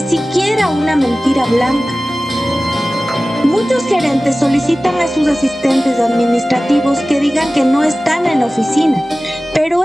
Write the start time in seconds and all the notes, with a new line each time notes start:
Already playing: C2 C3 D#3 G3 C4 D#4 G4 G5
0.16 C4 D#4 G4, tambourine
0.39 G4
0.58 F2 D#3 C4 D#4, tambourine
0.62 G4
0.79 D#4, tambourine
1.01 C4 D#4 G4 C6, tambourine
1.23 D#4, tambourine
1.44 A#1 A#2 D3 F3 A#3 C4 F4, tambourine
1.65 D4, tambourine
1.87 A#2 F3 A#3 C4 F4
2.08 F4, tambourine
2.29 A#1 F3 A#3 C4 F4, tambourine
2.50 D4
2.71 F3 A#3 C4 F4, tambourine
2.92 D4, tambourine
3.14 A#1 A#2 D3 F3 A#3 C4 F4, tambourine
3.35 D4, tambourine
3.56 F3 A#3 C4 F4, tambourine
3.77 F4, tambourine
3.99 C2 F3 A#3 C4 F4 F5, tambourine
4.21 D4, tambourine
4.41 F3 A#3 C4 F4, tambourine
4.63 D4, tambourine
4.84 F2 C3 F3 G#3 C4 F4 D#5
5.26 F3 G#3 C4 F4
5.68 F3 G#3 C4 F4 F5, tambourine
6.11 F3 G#3 C4 F4
6.54 F2 C3 F3 G#3 C4 F4 F5
6.97 F3 G#3 C4 F4 D#5
7.40 F3 G#3 C4 F4 F5, tambourine
7.82 F3 G#3 C4 F4
8.24 C3 D#3 C4 D#4 G4 G5
8.68 G3 C4 D#4 G4
9.10 D#3 C4 D#4 G4 D#5, tambourine
9.52 C4 G4